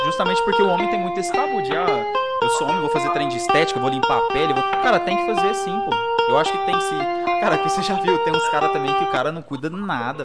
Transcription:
0.00 C5
0.26 A#4
0.53 A#4
0.80 F4
1.34 G4
1.88 G#4
2.15 C5
2.42 A#4
2.69 A#4
2.96 F4
3.49 G4
4.03 A#4
4.30 G4
4.56 G4
4.84 F4
5.11 F4
5.38 G4
5.92 A#4
6.19 A#4
6.46 G4
6.73 G4
7.00 F4
7.27 F4
7.54 G4
8.08 A#4
8.34 A#4
8.61 G4
8.88 G4

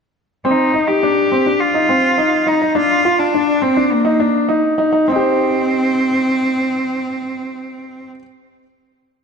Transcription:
0.45 C4 D#4
0.74 D#4
0.88 G4
1.03 D4
1.32 C4
1.46 D4
1.60 F4
1.74 D#4
1.89 C4
2.18 D#4
2.47 D#4
2.62 D#4
2.75 D4 F4
3.05 F4
3.19 D4
3.34 D4
3.62 C4
3.77 D4
3.92 A#3
4.05 D#4
4.20 D4
4.49 D#4
4.78 D#4
4.93 D#4
5.07 C4
5.12 D#4
5.16 G4 C5

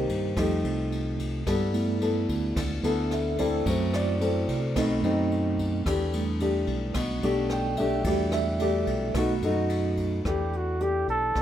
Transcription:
Already playing: C3 D#3 A#3 D#4 G4 A#4 C5
0.09 G2, kick, ride
0.36 F2 F3 G3 A3 D#4 G4, kick, cross-stick, ride
0.64 C2, ride
0.92 ride
1.19 kick, ride
1.47 G2 G3 B3 E4 A4, kick, cross-stick, ride
1.74 A3 B3 E4, ride
2.01 B3 E4 A4, ride
2.29 D2, kick, ride
2.56 D2 D3, kick, cross-stick, ride
2.83 D2 B3 E4 A4, ride
3.11 E5, cross-stick, ride
3.38 C4 E4 A4 D5, kick, ride
3.66 F#2 F#3 A3 C4 E4, kick, ride
3.70 C5
3.93 D5, cross-stick, ride
4.20 C4 E4 A4, ride
4.25 C5
4.48 C3, kick, ride
4.75 B1 B2 A3 C4 D#4, kick, cross-stick, ride
5.03 F#2 A3 C4 D#4, ride
5.31 ride
5.58 kick, ride
5.86 E2 E3 A3 D4 G4, kick, cross-stick, ride
6.13 G3 A3 D4, ride
6.40 A3 D4 G4, ride
6.67 B1, kick, ride
6.94 B1 B2, kick, cross-stick, ride
7.23 B1 A3 D4 G4, ride
7.50 G5, cross-stick, ride
7.77 A3 D4 G4 E5, kick, ride
8.04 E2 E3 G3 A3 D4 F#4 G4 D5, kick, ride
8.32 E5, cross-stick, ride
8.59 A3 D4 G4 D5, ride
8.87 B1, kick, ride
9.14 B1 B2 A3 D#4 F#4, kick, cross-stick, ride
9.42 F#2 A3 D#4 F#4, ride
9.69 ride
9.97 kick, ride
10.25 E2 E3 A3 D4 G4, kick, cross-stick, closed hi-hat
10.53 F#4, closed hi-hat
10.80 A3 D4 G4, closed hi-hat
11.08 B1 A4, kick, closed hi-hat
11.35 B1 B2, kick, cross-stick, closed hi-hat

